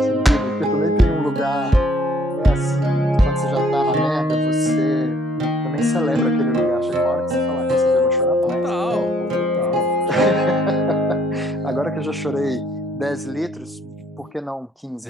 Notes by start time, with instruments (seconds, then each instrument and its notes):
Already playing: steel-string acoustic guitar G#2 G#3 C4 D#4
0.26 steel-string acoustic guitar G#3, kick, clap
0.63 steel-string acoustic guitar G#4
0.99 steel-string acoustic guitar C#3, kick
1.36 steel-string acoustic guitar C#4
1.72 steel-string acoustic guitar F3, kick
2.45 steel-string acoustic guitar C#3, kick
2.82 steel-string acoustic guitar G#3
3.19 steel-string acoustic guitar F3, kick
3.56 steel-string acoustic guitar G#4
3.94 steel-string acoustic guitar D#3
4.30 steel-string acoustic guitar D#4
4.66 steel-string acoustic guitar A#3
5.40 steel-string acoustic guitar D#3
5.78 steel-string acoustic guitar A#3
6.15 steel-string acoustic guitar A#3
6.55 steel-string acoustic guitar F2
6.92 steel-string acoustic guitar F2
7.30 steel-string acoustic guitar C4
7.70 steel-string acoustic guitar F3
8.49 steel-string acoustic guitar F2
8.90 steel-string acoustic guitar G#3
9.30 steel-string acoustic guitar F3
9.73 steel-string acoustic guitar G#4
10.13 steel-string acoustic guitar G#2 D#3 G#3
10.17 steel-string acoustic guitar C4 D#4 G#4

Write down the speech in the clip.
seguidas, porque também tem um lugar, né, assim, quando você já tá na merda, você também celebra aquele lugar. Chega uma hora que você fala, ah, quer saber, vou chorar mais. Total, total. Agora que eu já chorei 10 litros, por que não 15,